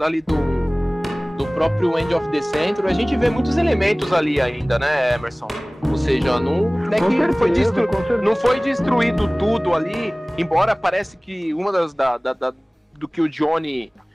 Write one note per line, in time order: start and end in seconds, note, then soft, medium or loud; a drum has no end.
0.27 0.86 F1 medium
0.27 1.53 F3 medium
0.27 1.54 C4 medium
0.27 1.55 D#4 medium
0.27 cajon bass medium
0.31 1.56 G#4 medium
0.31 0.70 A#4 loud
0.54 cajon slap soft
0.67 1.41 G#4 medium
0.67 cajon slap soft
0.88 cajon slap soft
1.04 cajon slap loud
1.28 cajon slap soft
1.40 1.82 C5 medium
1.40 cajon bass medium
1.64 1.76 G#1 medium
1.64 cajon slap soft
1.77 2.16 A#4 loud
1.77 cajon slap soft
2.00 cajon bass medium
2.14 2.93 G#4 loud
2.14 cajon slap soft
2.39 cajon slap soft
2.53 cajon slap loud
2.77 cajon slap soft
2.86 3.23 D2 medium
2.86 3.19 G#3 medium
2.86 3.20 C4 medium
2.86 3.21 D#4 medium
2.90 4.38 F#4 medium
2.90 3.22 F5 medium
2.90 cajon slap soft
3.13 cajon slap soft
3.22 4.49 D#3 medium
3.22 4.49 A#3 medium
3.22 4.50 C#4 medium
3.26 3.82 D#2 loud
3.26 4.51 F#4 medium
3.26 cajon bass medium
3.51 cajon slap soft
3.64 cajon slap soft
3.85 cajon slap soft
4.02 cajon slap loud
4.26 cajon slap soft
4.36 cajon bass medium
4.60 4.73 C2 medium
4.60 cajon slap soft
4.74 cajon slap soft
4.99 cajon slap soft
5.11 cajon bass medium
5.36 cajon slap soft
5.50 cajon slap loud
5.73 cajon slap soft
5.83 6.07 C#2 medium
5.83 6.16 D#3 medium
5.83 6.17 A#3 medium
5.83 6.18 C#4 medium
5.83 cajon bass medium
5.87 6.18 D#4 medium
6.10 cajon slap soft
6.20 6.78 F2 medium
6.20 7.46 F3 medium
6.20 7.47 C4 medium
6.20 7.47 D#4 medium
6.20 6.62 A#4 loud
6.20 cajon bass loud
6.24 7.48 G#4 medium
6.47 cajon slap soft
6.60 6.96 G#4 medium
6.60 cajon slap soft
6.81 cajon slap soft
6.97 7.73 A#4 loud
6.97 cajon slap loud
7.22 cajon slap soft
7.32 cajon bass medium
7.57 7.69 F#2 medium
7.57 cajon slap soft
7.70 8.33 C5 medium
7.70 cajon slap soft
7.93 cajon bass loud
8.06 cajon slap soft
8.32 8.85 C#5 loud
8.32 cajon slap soft
8.46 cajon slap loud
8.69 cajon slap soft
8.79 9.15 D2 medium
8.79 9.12 F3 medium
8.79 9.13 C4 medium
8.79 9.14 D#4 medium
8.79 cajon slap soft
8.83 9.15 G#4 medium
8.83 11.78 D#5 loud
9.06 cajon slap soft
9.15 9.75 D#2 medium
9.15 10.42 D#3 medium
9.15 10.42 A#3 medium
9.15 10.43 C#4 medium
9.15 cajon bass loud
9.20 9.27 F4 medium
9.26 10.47 F#4 medium
9.43 cajon slap soft
9.56 cajon slap soft
9.77 cajon slap soft
9.94 cajon slap loud
10.17 cajon slap soft
10.28 cajon bass medium
10.53 10.65 C2 medium
10.53 cajon slap soft
10.65 cajon slap soft
10.91 cajon slap soft
11.03 cajon bass medium
11.28 cajon slap soft
11.42 cajon slap loud
11.65 cajon slap soft
11.76 11.99 C#2 medium
11.76 12.09 D#3 medium
11.76 12.10 A#3 medium
11.76 12.10 C#4 medium
11.76 cajon bass medium
11.81 12.11 G#4 medium
12.00 cajon bass loud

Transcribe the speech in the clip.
ali do, do próprio End of the Century, a gente vê muitos elementos ali ainda, né, Emerson? Ou seja, não, não, é que certeza, foi destru... não foi destruído tudo ali, embora parece que uma das da, da, da, do que o Johnny